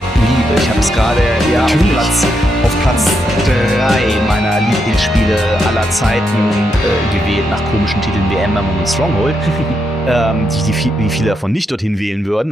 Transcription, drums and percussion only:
0.16 kick, open hi-hat
0.57 snare, open hi-hat, tambourine
0.77 kick
0.98 kick, open hi-hat
1.19 kick
1.40 snare, open hi-hat, tambourine
1.81 kick, open hi-hat
2.22 snare, open hi-hat, tambourine
2.43 kick
2.64 kick, open hi-hat
2.85 kick
3.05 snare, open hi-hat, tambourine
3.28 snare
3.38 snare
3.47 kick, closed hi-hat
3.68 closed hi-hat
3.89 snare, closed hi-hat
4.10 closed hi-hat
4.30 kick, closed hi-hat
4.51 closed hi-hat
4.72 snare, closed hi-hat
4.94 kick, closed hi-hat
5.15 kick, closed hi-hat
5.37 closed hi-hat
5.60 snare, closed hi-hat
5.82 closed hi-hat
6.04 kick, closed hi-hat
6.27 closed hi-hat
6.50 snare
6.73 kick, crash

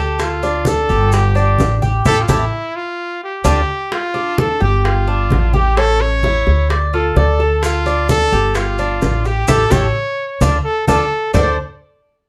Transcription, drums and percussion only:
0.19 high bongo, high conga, maracas
0.43 high bongo, high conga, maracas
0.65 high bongo, high conga, maracas
0.89 high bongo, high conga, maracas
1.12 high bongo, high conga, maracas
1.35 high conga, maracas
1.58 high bongo, low bongo, high conga, maracas
1.82 high bongo, high conga, maracas
2.05 high bongo, high conga, maracas
2.28 high bongo, high conga, maracas
3.45 high bongo, high conga, maracas
3.92 high bongo, high conga
4.15 high bongo, high conga
4.38 high bongo, high conga
4.62 high bongo, high conga
4.85 high bongo, high conga
5.08 high conga
5.30 high bongo, low bongo, high conga
5.53 high bongo, high conga
5.77 high bongo, high conga
6.00 high bongo, high conga
6.23 high bongo, high conga
6.46 high bongo, high conga
6.69 high bongo, high conga
6.93 high conga
7.16 high bongo, low bongo, high conga
7.39 high bongo, high conga
7.63 high bongo, high conga, maracas
7.86 high bongo, high conga, maracas
8.09 high bongo, high conga, maracas
8.32 high bongo, high conga, maracas
8.54 high bongo, high conga, maracas
8.78 high conga, maracas
9.02 high bongo, low bongo, high conga, maracas
9.25 high bongo, maracas
9.48 low bongo, high conga, maracas
9.71 low bongo, high conga, maracas
10.41 low bongo, high conga, maracas
10.88 low bongo, high conga, maracas
11.34 low bongo, low conga, maracas

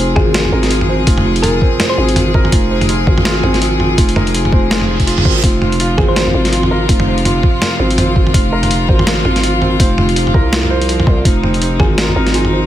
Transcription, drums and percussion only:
0.16 kick, mid tom
0.34 snare, closed hi-hat
0.45 mid tom
0.63 snare, closed hi-hat
0.71 closed hi-hat
0.81 mid tom
1.07 kick, closed hi-hat
1.18 mid tom
1.36 closed hi-hat
1.43 closed hi-hat, mid tom
1.62 kick
1.80 snare, closed hi-hat, mid tom
2.09 closed hi-hat
2.16 closed hi-hat, mid tom
2.34 kick
2.45 mid tom
2.52 kick, closed hi-hat
2.81 closed hi-hat, mid tom
2.89 closed hi-hat
3.07 kick
3.18 mid tom
3.25 snare, closed hi-hat
3.44 mid tom
3.54 snare, closed hi-hat
3.62 closed hi-hat
3.80 mid tom
3.98 kick, closed hi-hat
4.09 closed hi-hat
4.16 mid tom
4.27 closed hi-hat
4.34 closed hi-hat
4.45 mid tom
4.53 kick
4.71 snare, closed hi-hat
4.81 mid tom
5.00 kick, closed hi-hat
5.07 closed hi-hat
5.18 mid tom
5.25 kick
5.43 kick, closed hi-hat
5.62 mid tom
5.72 closed hi-hat
5.80 closed hi-hat
5.98 kick, mid tom
6.16 snare, closed hi-hat
6.27 mid tom
6.45 snare, closed hi-hat
6.53 closed hi-hat
6.63 mid tom
6.89 kick, closed hi-hat
7.00 mid tom
7.18 closed hi-hat
7.25 closed hi-hat, mid tom
7.43 kick
7.62 snare, closed hi-hat, mid tom
7.91 closed hi-hat
7.98 closed hi-hat, mid tom
8.16 kick
8.27 mid tom
8.34 kick, closed hi-hat
8.63 closed hi-hat, mid tom
8.71 closed hi-hat
8.89 kick
8.99 mid tom
9.07 snare, closed hi-hat
9.25 mid tom
9.36 snare, closed hi-hat
9.44 closed hi-hat
9.62 mid tom
9.80 kick, closed hi-hat
9.98 mid tom
10.09 closed hi-hat
10.16 closed hi-hat
10.27 mid tom
10.34 kick
10.53 snare, closed hi-hat
10.63 mid tom
10.82 closed hi-hat
10.89 closed hi-hat
11.00 mid tom
11.07 kick
11.25 kick, closed hi-hat
11.44 mid tom
11.54 closed hi-hat
11.62 closed hi-hat
11.80 kick, mid tom
11.98 snare, closed hi-hat
12.09 mid tom
12.27 snare, closed hi-hat
12.34 closed hi-hat
12.45 mid tom

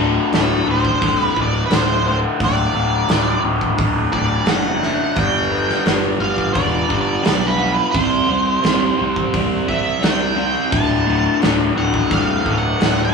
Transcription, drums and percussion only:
0.33 snare, open hi-hat
0.85 kick
1.02 kick, open hi-hat
1.36 kick
1.71 snare, open hi-hat
2.40 kick, open hi-hat
3.09 snare, open hi-hat
3.61 kick
3.78 kick, open hi-hat
4.13 kick
4.46 snare, open hi-hat
4.83 snare
5.16 kick, open hi-hat
5.69 snare
5.86 snare, open hi-hat
6.38 kick
6.55 kick, open hi-hat
6.90 kick
7.25 snare, open hi-hat
7.95 kick, open hi-hat
8.64 snare, open hi-hat
9.16 kick
9.34 kick, open hi-hat
9.69 kick
10.03 snare, open hi-hat
10.72 kick, open hi-hat
11.42 snare, open hi-hat
11.94 kick
12.11 kick, open hi-hat
12.46 kick
12.81 snare, open hi-hat

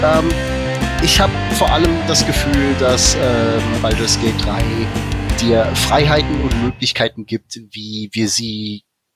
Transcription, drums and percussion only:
0.13 snare, crash
0.30 kick, crash
0.47 crash
0.81 snare, crash
0.99 kick
1.16 kick, crash
1.50 snare, crash
1.68 kick
1.84 kick, crash
2.19 snare, crash
2.36 kick
2.54 kick, crash
2.88 snare, crash
3.05 kick
3.23 crash
3.58 snare
3.76 snare
3.91 kick, crash
4.25 snare, open hi-hat
4.43 kick
4.60 kick, open hi-hat
4.94 snare, open hi-hat
5.12 kick
5.30 kick, snare
5.65 high tom
5.99 mid tom
6.17 mid tom
6.34 floor tom
6.51 kick, crash

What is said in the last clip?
Ähm, ich habe vor allem das Gefühl, dass ähm, Baldur's Gate 3 dir Freiheiten und Möglichkeiten gibt, wie wir sie